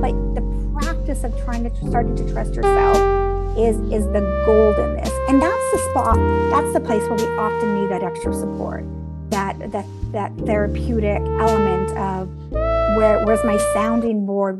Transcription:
Already playing: F#1 D#3 G#3 C#4 F#4 A#4
0.81 C5, brush sweep, snare, hi-hat pedal
1.33 C#5
1.52 snare
1.82 D3 G3
1.86 F1 C4, brush sweep
1.90 F4 A4
2.63 G4
2.93 brush sweep, snare, hi-hat pedal
3.62 G3 A3 E4 G4
3.98 C2 D5, brush sweep
5.04 C5, brush sweep, snare, hi-hat pedal
5.40 E2
5.74 F2, snare
6.11 E2 G3 A#3 D4 A#4, brush sweep
6.15 E4 A#4
6.88 A#4
7.18 brush sweep, snare, hi-hat pedal
8.24 D#2 G3 C#4 D#4 G4 A#4, brush sweep
9.31 brush sweep, snare, hi-hat pedal
9.67 G2
10.02 A2
10.37 D2 E3 A3 D4 G4, brush sweep
10.43 C5
11.14 A4
11.47 brush sweep, snare, hi-hat pedal
12.52 A1 C4 E4 A4 D5 E5, brush sweep
13.27 D5
13.59 brush sweep, snare, hi-hat pedal

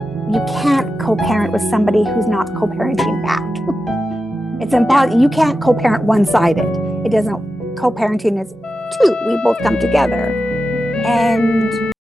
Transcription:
Already playing: F#2 C#3 E3 F#3 C#4 E5 F#5 G#5 A5
0.14 E3
0.34 C#3 C#5 F#5
0.56 E3
0.77 F#3
0.99 E3
1.19 F#2 E5 G#5
1.40 E4
1.61 F#3
1.85 B3
2.06 E4 B4 F#5
2.29 F#3
2.53 E3
2.77 F#3
2.99 E3 G#5 B5
3.23 F#3
3.45 G#3
3.66 F#3
3.87 A2 E5 G5
4.10 E4
4.32 E3
4.53 B3
4.73 E4 D5 F#5
4.98 E3
5.20 D3
5.42 E3
5.65 D3 B4 E5
5.89 E3
6.12 F#3
6.27 B4 D5
6.37 E3
6.55 F#2 C#3 E3 C#4 C#5
6.61 F#4
7.60 F#4 B4
8.64 E5
9.59 B1 C#5
9.82 B3
10.06 A3 B4
10.28 B3
10.51 D3
10.72 B3
10.93 A3 C#5
11.16 B3 B4
11.36 A3 A4
11.59 G#3
11.81 A3

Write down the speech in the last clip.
you can't co-parent with somebody who's not co-parenting back. it's impossible. Yeah. You can't co-parent one-sided. It doesn't. Co-parenting is two. We both come together. And,